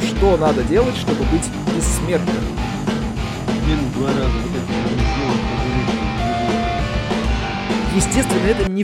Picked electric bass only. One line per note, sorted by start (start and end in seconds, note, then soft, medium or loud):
0.16 0.26 G1 medium
0.30 0.40 G1 medium
0.46 0.66 D#2 medium
0.76 0.86 F1 medium
0.92 1.02 F1 medium
1.08 1.17 A1 medium
1.22 1.32 G1 medium
1.37 1.46 G1 medium
1.52 1.62 G1 medium
1.67 1.76 G1 medium
1.82 1.91 A#1 medium
1.97 2.07 A#1 medium
2.12 2.22 F2 medium
2.27 2.47 F1 medium
2.57 2.67 G1 medium
2.73 2.82 G1 medium
2.87 3.07 G1 medium
3.16 3.26 F1 medium
3.32 3.42 F1 medium
3.47 3.57 F1 medium
3.62 3.72 G1 medium
3.78 3.87 G1 medium
3.93 4.03 G1 medium
4.07 4.17 G1 medium
4.23 4.32 A#1 medium
4.38 4.48 A#1 medium
4.53 4.62 F2 medium
4.68 4.87 F1 medium
4.98 5.11 C2 medium
5.11 5.25 C2 medium
5.28 5.41 C2 medium
5.43 5.56 C2 medium
5.57 5.71 C2 medium
5.73 5.87 C2 medium
5.88 6.01 D#2 medium
6.02 6.16 C2 medium
6.18 6.31 D2 medium
6.34 6.47 D2 medium
6.48 6.62 D2 medium
6.63 6.77 D2 medium
6.79 6.92 D2 medium
6.94 7.07 D2 medium
7.08 7.22 A1 loud
7.24 7.37 G1 medium
7.39 7.52 G1 loud
7.54 7.68 G1 medium
7.69 7.83 G1 medium
7.84 7.97 G1 medium
7.99 8.13 G1 medium
8.14 8.28 G1 medium
8.30 8.43 A#1 medium
8.45 8.58 G1 medium
8.60 8.67 A#1 loud